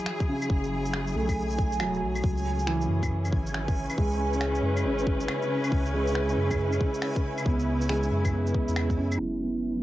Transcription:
Already playing: felt piano E3, string section F#3 E4 G#4, synth texture G#5
0.06 finger snap
0.20 kick, shaker
0.28 felt piano C#3
0.42 claves, shaker
0.50 sub bass F#1, kick
0.64 shaker
0.86 shaker
0.94 finger snap
1.07 shaker
1.15 sub bass B1, felt piano A3
1.29 kick, claves, shaker
1.50 shaker
1.59 kick
1.72 shaker
1.80 sub bass E1, felt piano F#3, finger snap, claves
1.94 shaker
2.02 sub bass B1
2.16 claves, shaker
2.24 sub bass C#2, string section C#3, kick
2.37 string section C#4, shaker
2.59 shaker
2.67 felt piano E3, finger snap
2.81 string section E4, shaker
2.89 sub bass F#2
3.03 kick, claves, shaker
3.25 claves, shaker
3.33 sub bass G#1, kick
3.47 string section B4, shaker
3.54 finger snap
3.68 kick, shaker
3.90 claves, shaker
3.98 sub bass C#2, felt piano G#3, kick
4.12 shaker
4.33 shaker
4.41 finger snap
4.55 shaker
4.62 sub bass F#2
4.77 claves, shaker
4.84 sub bass G#1, felt piano C#4
4.98 shaker
5.07 kick
5.20 shaker
5.28 finger snap, claves
5.42 shaker
5.64 claves, shaker
5.72 sub bass C#2, kick
5.86 shaker
5.94 felt piano G#3
6.07 shaker
6.15 finger snap
6.29 shaker
6.37 sub bass F#2
6.51 kick, claves, shaker
6.72 claves, shaker
6.81 kick
6.94 shaker
7.02 finger snap
7.16 kick, shaker
7.38 claves, shaker
7.46 sub bass C#2, felt piano B3, kick
7.59 shaker
7.81 shaker
7.89 felt piano G#3, finger snap
8.03 shaker
8.11 sub bass F#2
8.25 kick, claves, shaker
8.33 felt piano B3
8.47 shaker
8.54 kick
8.68 sub bass E2, shaker
8.76 finger snap, claves
8.90 kick, shaker
8.97 sub bass F#2, felt piano C#4
9.12 claves, shaker
9.17 sub bass F#1, string section F#3, felt piano E4, synth texture G#4
9.42 felt piano B3
9.72 string section G#4

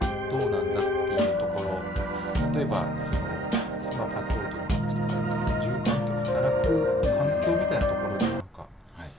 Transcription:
Already playing: tonewheel organ C5
0.01 tine electric piano G#2 G#3 C4 G4, tonewheel organ G#3 C4 G5, kick, closed hi-hat
0.34 tine electric piano G4
0.39 tine electric piano G#4, closed hi-hat
0.78 tine electric piano G4, closed hi-hat
1.17 tine electric piano G2 F3 B3 D5, tonewheel organ G3 B3 D4 F4 B4, snare, closed hi-hat
1.57 closed hi-hat
1.96 kick, closed hi-hat
2.35 tine electric piano C3 D#3 A#3, tonewheel organ A#3 C4 D#4 A#4, kick, closed hi-hat
2.74 closed hi-hat
3.13 kick, closed hi-hat
3.52 snare, closed hi-hat
3.91 closed hi-hat
4.30 kick, closed hi-hat
4.69 tine electric piano A#2 D#3 G#3, tonewheel organ F3 A#3 F4 A#4, kick, closed hi-hat
5.09 closed hi-hat
5.47 tine electric piano D#5, kick, closed hi-hat
5.85 tine electric piano A#2 D3 G#3, tonewheel organ A#3 D4, snare, closed hi-hat
5.90 tine electric piano D5
6.25 tine electric piano C5, closed hi-hat
6.64 tine electric piano A#4, kick, closed hi-hat
6.86 tine electric piano C5
7.03 tine electric piano G#2 G3 C4 D5, tonewheel organ C4 D#4 G4 C5, kick, closed hi-hat
7.42 tine electric piano D#5, closed hi-hat
7.81 tine electric piano D5, kick, closed hi-hat
8.20 tine electric piano C3 A#3 E4 C5, tonewheel organ A#3 C4 E4, snare, closed hi-hat

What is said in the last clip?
どうなんだっていうところ例えばその今パスポートの話とかありましたけど、住環境働く環境みたいなところで何か